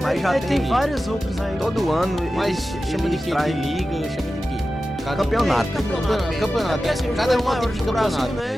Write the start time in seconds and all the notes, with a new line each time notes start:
Already playing: D2 E3 B3 D4 G4
0.01 closed hi-hat
0.16 D2 D4 G4 B4 E5 A5, snare, closed hi-hat
0.40 C#2 G5, snare, closed hi-hat
0.56 C2 C3 B3 C4 G4 B4 E5, kick, closed hi-hat
0.82 closed hi-hat
0.97 E2 C4 G4 B4 E5, kick, snare, closed hi-hat
1.21 F#2, kick, closed hi-hat
1.36 E2 E3 D4 G#4 B4 E5, kick, closed hi-hat
1.62 closed hi-hat
1.77 B1 D5 G#5 B5, snare, closed hi-hat
2.01 A#1 F#5 B5, snare, closed hi-hat
2.16 A1 A2 G3 B3 C4 A4 B4 G5 A5, kick, closed hi-hat
2.44 closed hi-hat
2.57 G1 C4 A4 B4 D5, kick, snare, closed hi-hat
2.82 B1 G5, kick, closed hi-hat
2.97 D2 D3 E3 C4 D4 E4 G4 D5 G5, kick, closed hi-hat
3.11 snare
3.21 E5, closed hi-hat
3.38 E2 C4 E4 G4 D5 F#5, snare, closed hi-hat
3.63 D#2, closed hi-hat
3.77 D2 D3 G3 B3 D4 G4 D5 G5, kick, closed hi-hat
4.01 E5, closed hi-hat
4.18 G2 B3 D4 G4 D5 E5, kick, snare, closed hi-hat
4.42 E2 G5, kick, closed hi-hat
4.59 D2 D3 C4 E4 G4 D5, kick, closed hi-hat
4.83 closed hi-hat
4.98 A1 C4 E4 G4 B4 E5, snare, closed hi-hat
5.11 B5
5.23 G#1, kick, closed hi-hat
5.39 G1 G2 D3 G3 B3 D4 E4 G4 B4 D5 E5, kick, crash
5.64 closed hi-hat
5.79 A1 B3 E4 G4 A4 B4 D5, kick, snare, closed hi-hat
6.03 kick, closed hi-hat
6.19 G1 B3 E4 G4 B4 D5, kick, closed hi-hat
6.32 snare
6.44 B1, closed hi-hat
6.59 F#1 B3 E4 G4 D5, snare, closed hi-hat
6.83 F1 D4 G4 B4, snare, closed hi-hat
6.99 E1 D3 E3 B3 E4 G4 D5, kick, closed hi-hat
7.24 closed hi-hat
7.39 F#1 B3 E4 G4 A4, kick, snare, closed hi-hat
7.63 E1 B4, kick, closed hi-hat
7.79 G1 G2 B3 D4 F4 G4 D5, kick, closed hi-hat
8.03 E1, closed hi-hat
8.19 F#1 B3 F4 G4 D5, snare, closed hi-hat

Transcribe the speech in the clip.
mas já Aí tem- vários outros aí. Todo ano Mas eles, chama eles de quê? traem- De liga, chama de quê? Campeonato. Um, campeonato. É porque, assim, é, os cada dois um é um tipo maiores de do Brasil, campeonato. né?